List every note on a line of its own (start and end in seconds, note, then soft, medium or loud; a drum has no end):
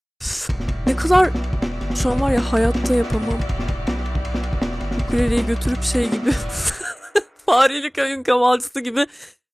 0.49 0.86 E1 loud
0.49 6.27 E4 medium
0.49 6.27 F#4 medium
0.49 6.27 G4 medium
0.49 6.27 D5 medium
0.49 kick loud
0.49 ride medium
0.60 snare soft
0.68 kick medium
0.68 ride medium
0.87 1.52 B1 medium
0.87 snare loud
0.87 ride medium
0.96 snare soft
1.06 ride medium
1.15 kick medium
1.24 ride medium
1.35 snare medium
1.44 ride medium
1.53 1.79 E1 medium
1.53 kick loud
1.62 snare loud
1.62 ride medium
1.72 snare soft
1.80 1.98 G1 loud
1.80 snare soft
1.80 ride medium
1.90 snare medium
2.00 2.36 E1 loud
2.00 kick loud
2.00 ride medium
2.09 snare soft
2.18 kick medium
2.18 ride medium
2.28 kick medium
2.37 3.02 B1 medium
2.37 snare loud
2.37 ride medium
2.56 ride medium
2.65 kick loud
2.74 snare medium
2.74 ride medium
2.84 snare loud
2.84 ride medium
2.93 ride medium
3.03 snare soft
3.12 kick loud
3.12 ride medium
3.21 snare soft
3.30 kick medium
3.30 ride medium
3.40 kick loud
3.40 ride medium
3.49 3.86 E1 loud
3.49 kick loud
3.49 ride medium
3.59 snare soft
3.68 kick loud
3.68 ride medium
3.87 4.52 B1 medium
3.87 snare loud
3.87 ride medium
3.97 snare soft
4.06 ride medium
4.15 kick loud
4.25 ride medium
4.34 snare medium
4.43 ride medium
4.53 4.79 E1 medium
4.53 kick loud
4.62 snare loud
4.62 ride medium
4.72 snare soft
4.80 4.98 G1 loud
4.80 snare soft
4.80 ride medium
4.91 snare soft
4.99 5.36 E1 loud
4.99 kick loud
4.99 ride medium
5.09 snare soft
5.18 kick loud
5.18 ride medium
5.28 kick medium
5.37 6.02 B1 medium
5.37 snare loud
5.37 ride medium
5.56 ride medium
5.65 kick medium
5.75 ride medium
5.94 ride medium
6.03 snare soft
6.12 snare loud
6.12 ride medium
6.23 snare soft
6.30 6.49 E1 loud
6.30 6.48 E4 medium
6.30 6.48 F#4 medium
6.30 6.48 G4 medium
6.30 6.48 D5 medium
6.30 kick loud
6.30 crash medium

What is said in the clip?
Üf, ne kadar şu an var ya hayatta yapamam. Ukuleleyi götürüp şey gibi Fareli köyün kavalcısı gibi